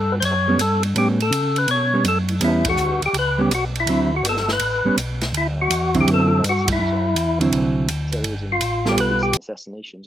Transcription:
Already playing: G2 A4
0.12 B4
0.20 F#2 C5, ride
0.25 C#5
0.48 G3 B3 C#4
0.58 G2 A4, hi-hat pedal, ride
0.83 ride
0.95 A2 G3 B3 C#4 G4, ride
1.20 A4, ride
1.30 C#3, hi-hat pedal, ride
1.56 B4, ride
1.68 B2 C#5, ride
1.94 G3 B3 C#4
2.04 F#2, hi-hat pedal, ride
2.08 A4
2.29 ride
2.41 E2 G3 B3 C#4 E4, ride
2.65 kick, ride
2.70 F#4
2.77 D2, hi-hat pedal
3.02 D2, ride
3.06 G4
3.13 C#2, ride
3.19 B4
3.38 G3 B3 C#4 G4
3.49 B1, hi-hat pedal, ride
3.55 F#4
3.75 ride
3.80 E4
3.86 D2 D3 F#3 C4 E4, ride
4.16 F#4
4.22 G1, hi-hat pedal, ride
4.29 A4
4.37 snare
4.48 snare
4.53 B4
4.59 A1, ride
4.84 A1 G3 B3 C#4
4.97 B1, hi-hat pedal, ride
5.21 snare, ride
5.32 D2, ride
5.37 E4
5.62 F#4
5.70 E2, hi-hat pedal, ride
5.94 D3 F#3 C4 E4, kick, ride
6.01 G4
6.07 F#2, ride
6.14 A4
6.44 G2, hi-hat pedal, ride
6.49 F#4
6.68 kick, ride
6.73 E4
6.79 F#2
7.15 E2, hi-hat pedal, ride
7.40 D3 F#3 C4 E4, ride
7.52 C2, ride
7.88 D2, hi-hat pedal, ride
8.12 ride
8.24 G1, ride
8.52 F4
8.61 A1, hi-hat pedal, ride
8.85 G3 B3 F4 G4 A4, snare
8.97 B1 B4, ride
9.23 G4
9.33 C2, hi-hat pedal, ride

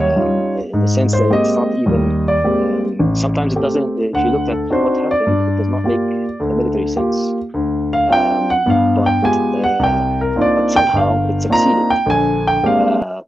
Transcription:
0.00 C#5
0.16 G3 C#4 D#4 F4
0.73 G#2
1.13 C5
1.30 G#3 A#3 C4 G4 D#5
1.86 D#2 G3
2.28 D5
2.44 G#3 A#3 C4 G4
2.99 A1
3.55 A3 C4 G4
4.13 D2 F#5
4.52 A4
4.70 C4 D4 D#4 F#4 C5
5.11 D5
5.26 G2
5.84 A#3 F4 G4
6.40 D2 D3
6.96 A#3 F4 G4
7.54 D2
7.93 F5
8.10 C4 D4 F4 G5
8.50 F#5
8.66 G2 B3 F5
9.06 G5
9.22 G#3 B3 F4 G4 G#5
9.64 F#5
9.79 C2
9.83 G5
10.21 A#4
10.36 A#3 C4 D4 D#4 F4
10.41 D5
10.76 G5
10.93 G1 F5
11.49 A#3 C4 D4 D#4 F4 A#5
11.90 G5
12.06 A#1 D3 G#5
12.47 G5
12.63 G#3 A#3 C4 D4 G4 F5

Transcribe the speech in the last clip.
um, in a sense that it's not even. Um, sometimes it doesn't. If you look at what happened, it does not make a military sense. Um, but uh, but somehow it succeeded. Uh,